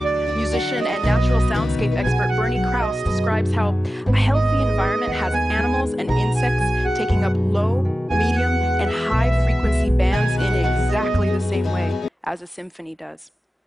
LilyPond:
<<
  \new Staff \with { instrumentName = "Accordion" } { \time 4/4 \key b \major \tempo 4 = 119 d''4 fis''8 dis''4. r4 | gis''8 fis''8 fis''8 dis''4 r4. | r8 dis''4. fis''8 gis''4 r8 | ais''8 gis''8 gis''8 fis''4 r4. |
gis''8 fis''4 e''2 r8 | gis''8 fis''8 fis''8 dis''4 r4. | }
  \new Staff \with { instrumentName = "Steel-string acoustic guitar" } { \time 4/4 \key b \major << { r1 | <dis' fis' gis'>4. gis'4 dis'4. | <b dis' b'>4. b'4 b4. | <dis' fis' gis'>4. gis'4 dis'4. |
<b fis' gis'>4. gis'4 b4.~ | b1 | } \\ { r1 | b,4 fis4 b,4 fis4 | gis,4 gis4 dis4 gis4 | b,4 fis4 b,4 cis8 dis8 |
e4 gis4 b,4 gis4 | r1 | } >> }
  \new Staff \with { instrumentName = "Twelve-string acoustic guitar" } { \time 4/4 \key b \major <d fis d' fis' a'>8 <fis d' fis' a'>8 <d fis d' fis' a'>8 <fis d' fis' a'>16 <d' fis' a'>16 <b, dis fis b dis' b'>16 <fis b dis' b'>16 <fis b dis' b'>8 <b, dis fis b dis' b'>8. <fis b dis' b'>16 | r1 | r1 | r1 |
r1 | <b, dis fis b dis' gis'>8 <fis b dis' gis'>16 <fis b dis' gis'>16 <b, dis fis b dis' gis'>16 <fis b dis' gis'>8 <fis b dis' gis'>8 <fis b dis' gis'>16 <fis b dis' gis'>16 <fis b dis' gis'>16 <b, dis fis b dis' gis'>8 <fis b dis' gis'>16 <fis b dis' gis'>16 | }
  \new Staff \with { instrumentName = "Upright bass" } { \clef bass \time 4/4 \key b \major d,4. r8 b,,4 cis,8 b,,8 | b,,2 fis,2 | gis,,2 dis,2 | b,,2 fis,2 |
e,2 b,,4 cis,8 b,,8 | b,,2 fis,2 | }
>>